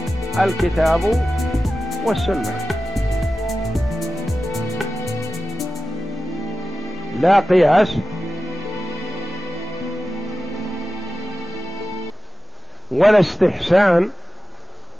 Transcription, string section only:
Already playing: E3 C4 F#4 B4
1.64 A3 G4
3.75 D3 B3 F#4
5.86 E3 A3 C4 G4
7.97 E3 D4 F#4 B4
10.07 C2 C4 G4 A4

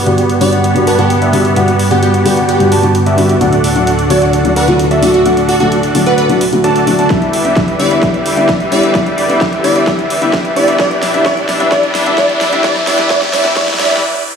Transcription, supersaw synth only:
0.06 F#4 G4 B4 D5 F#5
0.53 F#4 G4 B4 D5 F#5
0.87 F#4 G4 B4 D5 A5
1.22 F#4 G4 B4 D5 E5
1.56 F#4 G4 B4 D5 F#5
1.91 F#4 G4 B4 D5 F#5
2.37 F#4 G4 B4 D5 F#5
2.72 F#4 G4 B4 D5 A5
3.06 F#4 G4 B4 D5 E5
3.41 D4 F#4 A4 D5 F#5
3.76 D4 F#4 A4 D5 F#5
4.22 D4 F#4 A4 D5 F#5
4.56 D4 F#4 A4 D5 F#5
4.91 D4 F#4 A4 D5 E5
5.26 D4 F#4 A4 D5 F#5
5.60 D4 F#4 A4 D5 F#5
6.06 D4 F#4 A4 D5 F#5
6.64 D4 F#4 A4 D5 A5
6.99 D4 F#4 A4 D5 A5
7.10 E4 G4 B4 D5 E5
7.45 E4 G4 B4 D5 E5
7.91 E4 G4 B4 D5 E5
8.03 E4 G4 B4 D5 E5
8.37 E4 G4 B4 D5 E5
8.83 E4 G4 B4 D5 E5
8.95 E4 G4 B4 D5 E5
9.30 E4 G4 B4 D5 E5
9.76 E4 G4 B4 D5 E5
9.87 E4 G4 B4 D5 E5
10.22 E4 G4 B4 D5 E5
10.68 E4 G4 B4 D5 E5
10.79 E4 G4 B4 D5 E5
11.14 E4 G4 B4 D5 E5
11.26 E4 G4 B4 D5 E5
11.60 E4 G4 B4 D5 E5
11.72 E4 G4 B4 D5 E5
12.06 E4 G4 B4 D5 E5
12.18 E4 G4 B4 D5 E5
12.53 E4 G4 B4 D5 E5
12.64 E4 G4 B4 D5 E5
12.87 E4 G4 B4 D5 E5
13.10 E4 G4 B4 D5 E5
13.33 E4 G4 B4 D5 E5
13.56 E4 G4 B4 D5 E5
13.79 E4 G4 B4 D5 E5

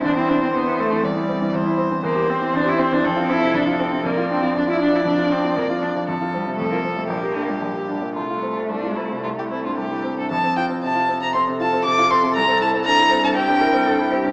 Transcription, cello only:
0.04 D4
0.16 C4
0.29 D4
0.43 C4
0.55 B3
0.80 A3
1.05 G3
2.04 A#3
2.30 C4
2.56 D4
2.69 E4
2.80 C4
2.93 D4
3.05 C4
3.30 E4
3.55 D4
3.81 C4
4.06 A#3
4.32 C4
4.58 D4
4.71 E4
4.82 D4
4.96 E4
5.06 D4
5.32 C4
5.57 A#3
5.82 D4
6.07 F3
6.34 G3
6.58 A3
6.72 A#3
6.84 G3
6.97 A3
7.08 A#3
7.50 G3
7.61 F3
7.88 G3
8.14 A3
11.33 A4
13.35 G4
13.61 A#4
13.86 A4
14.10 G4

